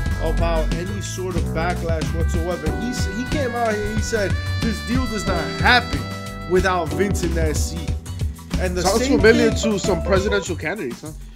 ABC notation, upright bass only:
X:1
M:4/4
L:1/16
Q:"Swing 16ths" 1/4=92
K:Edor
V:1 name="Upright bass" clef=bass
F,,,4 A,,,4 B,,,3 z C,,2 ^D,,2 | E,,4 G,,3 z F,,4 D,,2 ^D,,2 | E,,4 G,,4 E,,4 C,,2 ^D,,2 | [K:Em] E,,4 D,,4 E,,4 D,,3 z |]